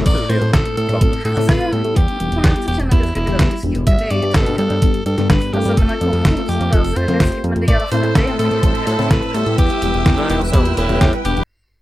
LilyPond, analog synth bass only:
\new Staff \with { instrumentName = "Analog synth bass" } { \clef bass \time 4/4 \key a \minor \tempo 4 = 126 a,,16 r16 a,16 a,16 a,,16 r16 a,16 a,16 a,,16 r16 a,16 a,16 a,,16 r16 a,16 a,16 | e,16 r16 e,,16 e,,16 e,16 r16 e,,16 e,,16 e,8 e,,16 e,,16 e,16 r16 e,,16 e,,16 | g,,16 r16 g,16 g,16 g,,16 r16 g,16 g,16 g,,16 r16 g,16 g,16 g,,16 r16 g,16 g,16 | f,,16 r16 f,16 f,16 f,,16 r16 f,16 f,16 f,,8 f,16 f,16 f,,16 r16 f,16 f,16 |
a,,16 r16 a,16 a,16 a,,16 r16 a,16 a,16 a,,16 r16 a,16 a,16 a,,16 r16 a,16 a,16 | e,16 r16 e,,16 e,,16 e,16 r16 e,,16 e,,16 e,8 e,,16 e,,16 e,16 r16 e,,16 e,,16 | }